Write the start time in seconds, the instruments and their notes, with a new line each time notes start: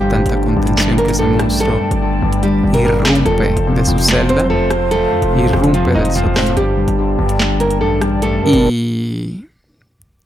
Already playing: 808-style bass G1, grand piano G2, nylon-string guitar G3 G4, ambient pad A3 D5 G5 A5
0.15 grand piano G2
0.26 808-style bass G1, closed hi-hat
0.36 grand piano D3
0.57 808-style bass G1, grand piano G2
0.67 closed hi-hat
0.77 grand piano G2, snare, clap
0.98 grand piano G2, nylon-string guitar A#3 A#4, closed hi-hat
1.08 closed hi-hat
1.19 808-style bass A1, grand piano G2, nylon-string guitar A3 A4
1.39 grand piano A3, cross-stick, closed hi-hat
1.60 grand piano G2, nylon-string guitar A3 A4, closed hi-hat
1.81 grand piano G2
1.91 808-style bass G1, closed hi-hat
2.02 grand piano D3
2.22 808-style bass G1, grand piano G2
2.33 closed hi-hat
2.43 grand piano G2, nylon-string guitar G3 G4, closed hi-hat
2.64 808-style bass G1, grand piano G2
2.74 nylon-string guitar A#3 A#4, closed hi-hat
2.84 grand piano G2, nylon-string guitar A#3 A#4
3.05 grand piano A#3, cross-stick, snare, clap, closed hi-hat
3.15 closed hi-hat
3.25 808-style bass F1, grand piano F2, nylon-string guitar A3 A4, ambient pad C5 F5 A5 C6, closed hi-hat
3.46 grand piano F2
3.57 808-style bass F1, closed hi-hat
3.67 grand piano C3
3.88 808-style bass F1, grand piano F2
3.98 closed hi-hat
4.08 grand piano F2, snare, clap
4.29 grand piano F2, nylon-string guitar C4 C5, closed hi-hat
4.39 closed hi-hat
4.50 grand piano F2, nylon-string guitar A3 A4
4.70 grand piano C4, cross-stick, closed hi-hat
4.91 grand piano F2, nylon-string guitar A3 A4, closed hi-hat
5.12 grand piano F2
5.22 808-style bass F1, closed hi-hat
5.33 grand piano C3
5.43 808-style bass A1
5.53 808-style bass F1, grand piano F2, cross-stick
5.64 closed hi-hat
5.74 grand piano F2, nylon-string guitar F3 F4, closed hi-hat
5.84 808-style bass F2
5.95 808-style bass F1, grand piano F2, nylon-string guitar D#4 D#5
6.05 closed hi-hat
6.15 grand piano F2, nylon-string guitar F3 F4
6.26 808-style bass F1
6.36 grand piano C4, cross-stick, snare, clap, open hi-hat
6.46 closed hi-hat
6.57 808-style bass G1, grand piano G2, nylon-string guitar G3 G4, ambient pad D5 G5, closed hi-hat
6.77 grand piano G2
6.88 808-style bass G1, closed hi-hat
6.98 grand piano D3
7.19 808-style bass G1, grand piano G2
7.29 closed hi-hat
7.39 grand piano G2, snare, clap
7.60 grand piano G2, nylon-string guitar A#3 A#4, closed hi-hat
7.71 closed hi-hat
7.81 808-style bass A1, grand piano G2, nylon-string guitar A3 A4
8.01 grand piano G3, cross-stick, closed hi-hat
8.22 grand piano G2, nylon-string guitar A3 A4, closed hi-hat
8.43 grand piano G2, soft synth lead A#4
8.53 808-style bass G1, closed hi-hat
8.64 grand piano D3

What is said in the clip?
tanta contención que ese monstruo irrumpe de su celda, irrumpe del sótano y,